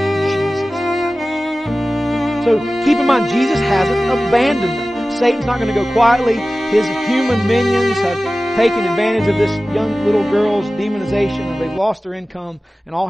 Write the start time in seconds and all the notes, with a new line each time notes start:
Already playing: G2 C4 D#4 G4
0.25 C4
0.71 C4 F4
1.18 C4 D#4
1.65 A#1 A#3 D4 F4
2.12 A#3
2.60 A#3 F4
3.08 A#3
3.31 G4
3.55 D2 A#3
4.02 A#3
4.49 A#3 F4
4.95 A#3 D4
5.41 C2 C4 G4
5.88 G4
6.37 C4 D#4
6.83 G4
7.29 G2 C4 G4
7.77 G4
8.23 C4 F4
8.71 G4
9.17 G#1 G#3 C4 D#4
9.66 G#3 D4
10.15 G#3
10.60 G#3 C4
11.08 C2 C4 D#4
11.57 G4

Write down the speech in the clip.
Jesus' fellowship. So keep in mind, Jesus hasn't abandoned them. Satan's not going to go quietly. His human minions have taken advantage of this young little girl's demonization and they've lost their income and all